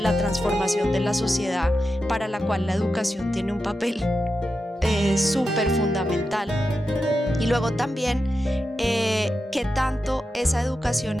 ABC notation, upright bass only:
X:1
M:2/4
L:1/16
Q:1/4=75
K:Ablyd
V:1 name="Upright bass" clef=bass
F,,,4 _C,,4 | C,,4 F,,4 | B,,,4 B,,,4 | E,,4 E,,4 |
A,,,4 B,,,4 | C,,4 G,,4 | A,,,4 E,,2 B,, A,, |]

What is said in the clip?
la transformación de la sociedad para la cual la educación tiene un papel eh, súper fundamental. Y luego también eh, qué tanto esa educación